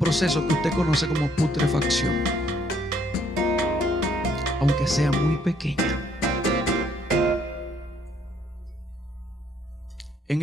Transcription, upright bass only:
X:1
M:4/4
L:1/8
Q:1/4=136
K:Fm
V:1 name="Upright bass" clef=bass
F,,,3 C,,3 C,,2- | C,,3 G,,3 F,,2- | F,,3 C,,3 C,,2 | z2 C,, z C,, C,, C,, z |
F,,, z6 z |]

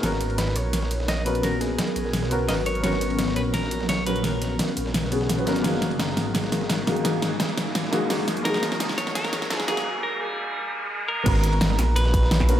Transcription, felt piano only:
X:1
M:4/4
L:1/16
Q:1/4=171
K:F#mix
V:1 name="Felt piano"
[B,CFA]12- [B,CFA]2 [B,CFA]2 | [B,CFA] z8 z [B,CFA]2 [B,CFA]4 | [B,CFA]12- [B,CFA]2 [B,CFA]2 | [B,CFA] z8 z [B,CFG]3 [B,CFB] [B,CFA]2 |
[A,DFG]12- [A,DFG]2 [A,DFG]2 | [A,DFG] z8 z [A,DFG]2 [A,DFG]4 | [A,DFG]12- [A,DFG]2 [A,DFG]2 | z16 |
[B,CFa]12- [B,CFa]2 [B,CFA]2 |]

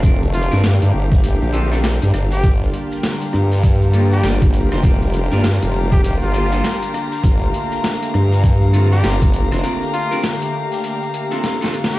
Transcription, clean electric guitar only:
X:1
M:4/4
L:1/16
Q:"Swing 16ths" 1/4=100
K:Gm
V:1 name="Clean electric guitar"
[CDFB] z2 [CDFB] z6 [CDFA] [CDFA] z4 | z8 z2 [B,DFA]2 [B,DFG]3 [B,DFc] | [B,DFB] z2 [B,DFB] z6 [B,DFA] [B,DFA] z4 | z8 z2 [CDFA]2 [CDFG]3 [CDFc] |
[CDFB] z2 [CDFB] z6 z [CDFA]2 [CDFA] z2 |]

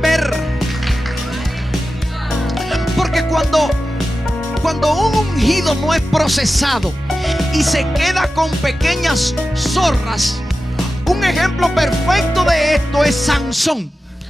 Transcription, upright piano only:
X:1
M:4/4
L:1/16
Q:1/4=106
K:G#m
V:1 name="Upright piano"
[B,B]2 [Dd]8 z6 | z2 [Ff] [Ee]3 [Ee]2 [Cc]2 [Cc]4 [A,A]2 | A2 [Cc]8 z6 | z2 [Ff] [Ee]3 [Ee]2 [Cc]2 [Cc]4 B2 |
[B,B]2 [Dd]8 z6 | z2 [Ff] [Ee]3 [Ee]2 c [Dd] [Cc]2 [B,B]2 [A,A]2 |]
V:2 name="Upright piano"
[G,B,D]4 z12 | [E,A,C]16 | [F,A,C]6 [F,A,C]2 z8 | z6 [E,CD]6 z2 [G,B,D]2 |
z4 [G,B,D]2 z8 [E,A,C]2- | [E,A,C]4 [E,A,C]2 z8 z2 |]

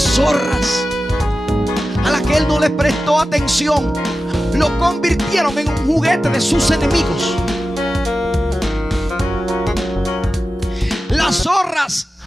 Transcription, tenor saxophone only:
X:1
M:4/4
L:1/16
Q:"Swing 16ths" 1/4=105
K:Bbphr
V:1 name="Tenor saxophone" clef=bass
c8 A4 z4 | z16 | z12 z2 F, G, | A,2 B,4 D2 B,3 G, E,3 F, |
G,3 A, G,4 z6 F, G, |]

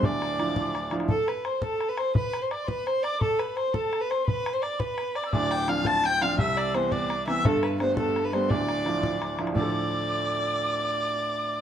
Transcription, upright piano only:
X:1
M:6/8
L:1/8
Q:3/8=113
K:Ddor
V:1 name="Upright piano"
[D,,,D,,]2 [F,DE]2 z [F,DE] | z6 | z6 | z6 |
z6 | [D,,,D,,]2 [F,CD]2 z [F,CD] | C,,2 [E,B,C]2 z [E,B,C] | [G,,,G,,]2 [G,A,B,]2 z [G,A,B,] |
[D,,,D,,]2 [F,DE]2 z [F,DE] | [D,,A,,F,DEA]6- | [D,,A,,F,DEA]6 |]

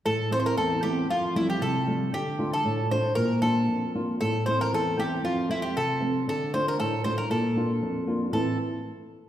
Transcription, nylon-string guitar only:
X:1
M:2/4
L:1/8
Q:1/4=116
K:Aphr
V:1 name="Nylon-string guitar"
A,, [A,CE] E,, [A,CE] | F,, [F,G,A,] C, [F,G,A,] | D, [A,DF] A,, [A,DF] | B,, [B,DF] F,, [B,DF] |
A,, [A,CE] E,, [A,CE] | F,, [F,A,C] C, [F,A,C] | D, [A,DF] A,, [A,DF] | B,, [B,DF] F,, [B,DF] |
[A,,E,A,CE] z3 |]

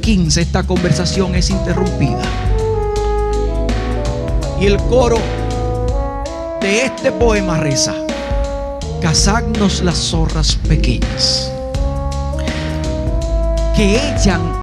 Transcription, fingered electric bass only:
X:1
M:4/4
L:1/16
Q:"Swing 16ths" 1/4=82
K:F#dor
V:1 name="Fingered electric bass" clef=bass
C,,4 D,,2 C,,2 B,,,4 =G,,,3 z | G,,,4 A,,,2 B,,,2 C,,4 A,,,4 | z16 | D,,4 C,,2 ^A,,,2 G,,,4 ^B,,,3 z |
C,,4 D,,2 B,,,2 G,,,4 =G,,,3 z |]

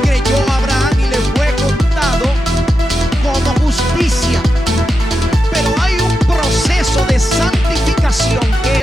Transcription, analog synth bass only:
X:1
M:4/4
L:1/8
Q:1/4=136
K:Em
V:1 name="Analog synth bass" clef=bass
z G,,, z G,,, z G,,, z G,,, | z E,,, z E,,, z E,,, z E,,, | z E,,, z E,,, z E,,, z E,,, | z A,,, z A,,, z A,,, z A,,, |
z A,,, z A,,, z A,,, z A,,, |]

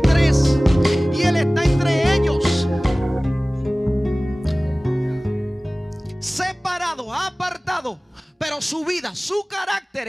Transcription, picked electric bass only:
X:1
M:4/4
L:1/16
Q:"Swing 16ths" 1/4=75
K:Db
V:1 name="Picked electric bass" clef=bass
D,,3 F,,3 A,,2 D,2 D,,2 F,,2 C,,2- | C,,3 C,,3 E,,2 C,2 A,,2 A,,,2 A,,,2 | B,,,3 D,,3 F,,2 B,,2 B,,,2 D,,2 A,,,2 |]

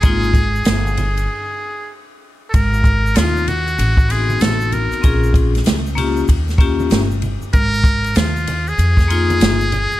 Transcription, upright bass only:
X:1
M:4/4
L:1/16
Q:"Swing 16ths" 1/4=96
K:Ab
V:1 name="Upright bass" clef=bass
A,,,4 G,,,4 z8 | A,,,4 E,,4 =A,,,4 A,,,3 z | B,,,4 D,,4 E,,4 G,,,3 z | A,,,4 E,,4 F,,4 G,,,3 z |]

